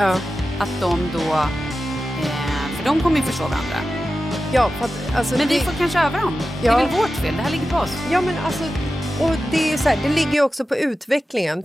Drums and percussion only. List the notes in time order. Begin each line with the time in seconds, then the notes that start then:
0.13 snare, open hi-hat
0.39 kick
0.65 open hi-hat
0.91 kick
1.17 snare, open hi-hat
1.43 kick
1.70 open hi-hat
2.22 snare, open hi-hat
2.48 kick, crash
3.00 kick
3.14 snare
3.26 snare, open hi-hat
3.52 kick, crash
4.31 snare, open hi-hat
4.57 kick
4.83 open hi-hat
5.09 kick
5.23 snare
5.35 snare, open hi-hat
5.61 kick, crash
6.39 snare, open hi-hat
6.65 kick
6.91 crash
7.18 kick
7.44 snare, open hi-hat
7.70 kick
7.84 snare
7.96 open hi-hat
8.49 snare, open hi-hat
8.75 kick
9.02 open hi-hat
9.28 kick
9.55 snare, open hi-hat
9.81 kick, crash